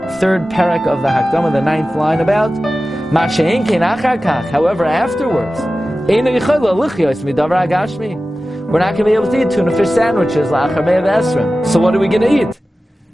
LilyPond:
\new Staff \with { instrumentName = "Grand piano" } { \time 4/4 \key g \major \tempo 4 = 115 << { e''4 a''4 g''2 | fis''4 d''4 fis''2 | d''4 c''8 b'8 e''8 c''4 a'8 | g'2. r4 |
\key e \minor g4 b4 e'4 d'4 | dis'4 b4 a4 g4 | } \\ { c,8 a8 e'8 c'8 c,8 a8 e'8 c'8 | d,8 a8 d'8 c'8 a,8 a8 d'8 c'8 | e,8 g8 b8 g8 e,8 <a cis'>8 d,8 <b e'>8 | g,8 g8 d'8 b8 d8 g8 d'8 b8 |
e,16 <b' e''>16 g'16 <b' e''>16 b,16 <b' e''>16 g'16 <b' e''>16 b,16 <b' e''>16 b,16 <b' e''>16 g'16 <b' e''>16 b,16 <b' e''>16 | dis,16 <b' fis''>16 a'16 <b' fis''>16 dis16 <b' fis''>16 a'16 <b' fis''>16 e,16 <b' e''>16 g'16 <b' e''>16 b,16 <b' e''>16 g'16 <b' e''>16 | } >> }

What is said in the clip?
third parak of the Hakdama, the ninth line about However, afterwards, we're not going to be able to eat tuna fish sandwiches So what are we going to eat?